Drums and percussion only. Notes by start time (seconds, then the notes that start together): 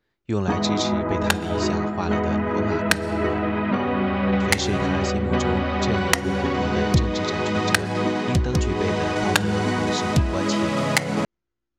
1.30 finger snap
2.91 finger snap
4.52 finger snap
6.13 finger snap
6.94 kick
7.75 finger snap
8.35 kick
8.55 kick
9.36 finger snap
10.16 kick
10.97 finger snap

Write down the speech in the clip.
用来支持被他理想化了的罗马共和国。诠释他心目中正义共和国的政治掌权者应当具备的道德和社会关切。